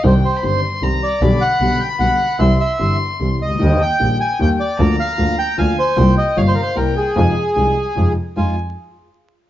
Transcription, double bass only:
X:1
M:3/4
L:1/8
Q:1/4=152
K:Fm
V:1 name="Double bass" clef=bass
C,, z G,,, z C,, z | =B,,, z B,,, z B,,, z | C,, z G,,, z C,, D,, | E,, z B,,, z E,, z |
=D,, z D,, z D,, z | C,, z G,,, z C,, z | F,, z C,, z F,, z | F,, z4 z |]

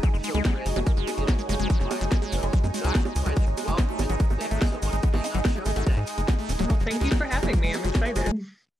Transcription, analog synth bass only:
X:1
M:4/4
L:1/16
Q:1/4=144
K:F#dor
V:1 name="Analog synth bass" clef=bass
z F,,, z C,, z2 F,,, F,,, z F,,, z F,,, z2 F,,, F,,, | z F,,, z F,,, z2 F,,, F,,, z F,, z C,, z2 C,, C,, | z G,,, z F,,, z2 G,,, G,,, z G,,, z G,,, z2 G,,, G,,, | z G,,, z G,,, z2 G,,, G,,, z G,, z F,,, z2 D,,, D,,, |
z F,,, z C,, z2 F,,, F,,, z F,,, z F,,, z2 F,,, F,,, |]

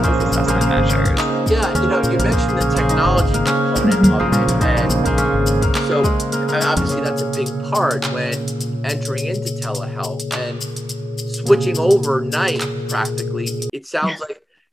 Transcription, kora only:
X:1
M:4/4
L:1/16
Q:"Swing 16ths" 1/4=105
K:Bbm
V:1 name="Kora"
D z2 B, B, A D2 E z2 B, D z2 B, | B, A D2 E z2 B, D z2 B, B, A D2 | E z2 B, D z2 B, B, A A, z B, B, D D | z16 |
z16 | z16 |]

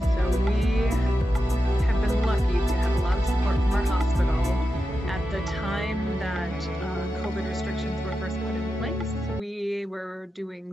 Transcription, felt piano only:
X:1
M:4/4
L:1/16
Q:1/4=102
K:Glyd
V:1 name="Felt piano"
E G B G B, G E G B G B, G E G B G | B, G E G B G B, G E G D E G E E E | C A F A c A C A F A c A C A F A | c A C A F A c A C A F A c A C A |]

